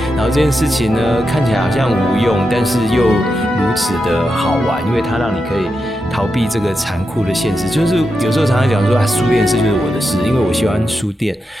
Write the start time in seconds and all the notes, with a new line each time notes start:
Already playing: C2 C3 E3 E4 E5
0.02 A3 C4 E5 A5
0.19 C3 C4 E4 C5 E5 A5
0.35 A3 C4 E5 A5
0.53 C4 E4 C5 E5 A5
0.71 A3 C4 E5 A5
0.88 E1 E2 B2 G3 B3 G4 B4 E5 G5
1.04 B3 E4 E5 G5
1.20 E3 G3 E4 G4 E5 G5
1.38 B3 E4 E5 G5
1.54 D3 G3 D4 G4 D5 E5 G5
1.70 B3 E4 E5 G5
1.79 C3 C4 C5
1.87 G1 G2 B2 G3 B3 G4 B4 E5 G5 B5
2.05 B3 E4 E5 B5
2.20 B2 G3 B3 G4 B4 E5 G5 B5
2.39 B3 E4 E5 B5
2.55 G3 G4 E5 G5 B5
2.72 B3 E4 E5 B5
2.88 D2 F#3 B3 F#4 A4 F#5 B5
3.07 D2 B3 A4 F#5
3.22 D2 B3 A4 B4 F#5 B5
3.40 D2 B3 A4 F#5
3.58 D2 A3 B3 A4 F#5 A5
3.74 D2 B3 A4 F#5
3.83 G#3 G#4 G#5
3.92 E1 E2 G#3 B3 G#4 E5 G#5
4.09 E1 E2 B3 G#4 E5
4.26 E1 E2 B3 C#4 G#4 C#5 E5 C#6
4.43 E1 E2 B3 G#4 E5
4.59 E1 E2 B3 G#4 B4 E5 B5
4.76 E1 E2 B3 G#4 E5
4.85 G#3 G#5
4.90 B3 G#4
4.94 D2 E3 E4 G#4 E5 G#5
5.11 D2 B3 G#4 E5
5.27 D2 B3 G#4 B4 E5 G#5 B5
5.45 D2 G#3 B3 G#4 E5 G#5
5.64 C#2 A3 E4 A4 E5 A5
5.81 C#2 A3 E4 E5
6.01 E1 E2 A3 B3 E4 A4 E5 A5 B5
6.20 E1 E2 B3 E4 E5
6.38 E1 E2 G#3 B3 E4 G#4 E5 G#5 B5
6.57 E1 E2 B3 E4 E5
6.75 E1 E2 B3 E4 E5
6.94 E1 E2 B3 E4 E5
7.11 A1 A2 E3 A3 C#4 E4 E5
7.45 F#4 C#5 F#5
7.78 E3 C#4 E4 E5
8.11 G#1 F3 B3 D4 D5
8.44 B4
8.60 B3 B4
8.76 F3 B3 D4 D5
9.07 A1 E3 C#4 F#4 A4 F#5
9.41 A4
9.55 E4 E5
9.72 D2 F#3 B3 D4 B4 D5
10.05 E1 E2 E3 A3 D4 E4 A4 D5
10.39 E3 A3 C#4 E4 C#5
10.55 A3
10.72 F#3 G#3 E4
10.89 E3